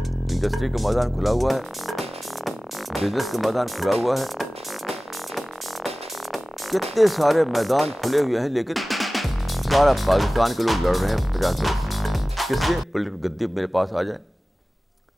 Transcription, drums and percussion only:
0.05 closed hi-hat
0.29 open hi-hat
0.44 closed hi-hat
0.53 cross-stick, closed hi-hat
0.78 open hi-hat
0.92 closed hi-hat
1.02 closed hi-hat
1.26 open hi-hat
1.40 closed hi-hat
1.50 kick, closed hi-hat
1.65 closed hi-hat
1.74 closed hi-hat, open hi-hat
1.89 cross-stick, closed hi-hat
1.98 kick, snare, closed hi-hat
2.13 snare
2.21 closed hi-hat, open hi-hat
2.37 closed hi-hat
2.47 kick, closed hi-hat
2.71 closed hi-hat, open hi-hat
2.86 closed hi-hat
2.95 kick, snare, closed hi-hat
3.19 cross-stick, closed hi-hat, open hi-hat
3.34 closed hi-hat
3.44 kick, closed hi-hat
3.68 closed hi-hat, open hi-hat
3.82 cross-stick, closed hi-hat
3.91 kick, snare, closed hi-hat
4.16 closed hi-hat, open hi-hat
4.31 closed hi-hat
4.40 kick, cross-stick, closed hi-hat
4.55 snare
4.65 closed hi-hat, open hi-hat
4.79 closed hi-hat
4.88 kick, snare, closed hi-hat
5.13 closed hi-hat, open hi-hat
5.27 snare, closed hi-hat
5.37 kick, closed hi-hat
5.52 closed hi-hat
5.61 closed hi-hat, open hi-hat
5.76 closed hi-hat
5.85 kick, snare, closed hi-hat
6.00 snare
6.10 closed hi-hat, open hi-hat
6.24 closed hi-hat
6.34 kick, closed hi-hat
6.58 closed hi-hat, open hi-hat
6.73 closed hi-hat
6.82 kick, snare, closed hi-hat
7.06 closed hi-hat, open hi-hat
7.21 closed hi-hat
7.30 kick, closed hi-hat
7.55 kick, closed hi-hat, open hi-hat
7.69 closed hi-hat
7.79 kick, snare, closed hi-hat
8.03 kick, closed hi-hat, open hi-hat
8.18 closed hi-hat
8.76 snare
8.90 snare
9.00 snare
9.15 snare
9.24 kick, closed hi-hat, tambourine
9.39 closed hi-hat, tambourine
9.49 closed hi-hat, open hi-hat, tambourine
9.63 closed hi-hat, tambourine
9.72 kick, snare, clap, closed hi-hat, tambourine
9.88 snare, tambourine
9.96 closed hi-hat, open hi-hat, tambourine
10.11 cross-stick, closed hi-hat, tambourine
10.21 kick, clap, closed hi-hat, tambourine
10.36 cross-stick, closed hi-hat, tambourine
10.45 closed hi-hat, open hi-hat, tambourine
10.60 closed hi-hat, tambourine
10.69 kick, snare, clap, closed hi-hat, tambourine
10.84 closed hi-hat, tambourine
10.94 closed hi-hat, open hi-hat, tambourine
11.08 closed hi-hat, tambourine
11.18 kick, closed hi-hat, tambourine
11.33 tambourine
11.42 closed hi-hat, open hi-hat, tambourine
11.57 closed hi-hat, tambourine
11.65 kick, snare, clap, closed hi-hat, tambourine
11.82 tambourine
11.91 closed hi-hat, open hi-hat, tambourine
12.05 cross-stick, closed hi-hat, tambourine
12.15 kick, closed hi-hat, tambourine
12.29 snare, closed hi-hat, tambourine
12.38 clap, closed hi-hat, open hi-hat, tambourine
12.53 cross-stick, closed hi-hat, tambourine
12.63 kick, snare, clap, closed hi-hat, tambourine
12.78 closed hi-hat, tambourine

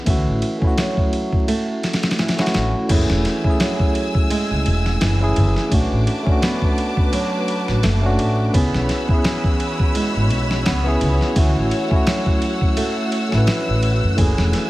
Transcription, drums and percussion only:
0.06 kick, ride
0.42 ride
0.62 kick
0.78 snare, ride
0.97 kick
1.13 ride
1.33 kick
1.48 ride
1.83 snare, ride
1.93 snare, ride
2.03 snare, ride
2.11 snare, ride
2.19 snare, ride
2.28 snare, ride
2.39 snare, ride
2.46 snare, ride
2.54 snare, ride
2.89 kick, crash, ride
3.10 snare
3.25 snare, ride
3.44 kick
3.60 snare, ride
3.80 kick
3.95 ride
4.15 kick
4.30 ride
4.66 ride
4.86 snare
5.01 snare, ride
5.36 ride
5.57 snare
5.72 kick, ride
6.07 ride
6.27 kick
6.42 snare, ride
6.62 kick
6.78 ride
6.97 kick
7.13 ride
7.48 ride
7.68 snare
7.83 snare, ride
8.19 ride
8.54 kick, ride
8.74 snare
8.89 snare, ride
9.09 kick
9.24 snare, ride
9.44 kick
9.60 ride
9.79 kick
9.95 ride
10.30 ride
10.51 snare
10.66 snare, ride
11.01 ride
11.21 snare
11.36 kick, ride
11.71 ride
11.91 kick
12.07 snare, ride
12.26 kick
12.42 ride
12.61 kick
12.77 ride
13.12 ride
13.32 snare
13.47 snare, ride
13.83 ride
14.18 kick, ride
14.38 snare
14.53 snare, ride

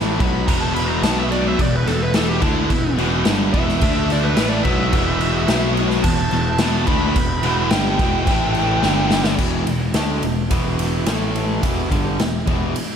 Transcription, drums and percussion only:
0.20 kick, crash
0.48 kick, crash
0.76 crash
1.03 snare, crash
1.32 crash
1.59 kick, crash
1.87 snare, crash
2.14 snare, crash
2.42 kick, crash
2.70 kick, crash
2.98 crash
3.25 snare, crash
3.54 kick, crash
3.69 snare
3.81 kick, crash
4.10 snare, crash
4.37 snare, crash
4.65 kick, crash
4.93 kick, crash
5.21 crash
5.48 snare, crash
5.77 crash
5.90 snare
6.04 kick, crash
6.31 crash
6.58 snare, crash
6.87 kick, crash
7.16 kick, crash
7.43 crash
7.71 snare, crash
7.99 kick, crash
8.27 kick, crash
8.55 crash
8.83 snare
9.11 snare
9.24 snare
9.38 kick, crash
9.67 ride
9.94 snare, ride
10.23 ride
10.51 kick, ride
10.79 ride
11.06 snare, ride
11.35 ride
11.63 kick, ride
11.91 kick, ride
12.19 snare, ride
12.47 kick, ride
12.76 ride

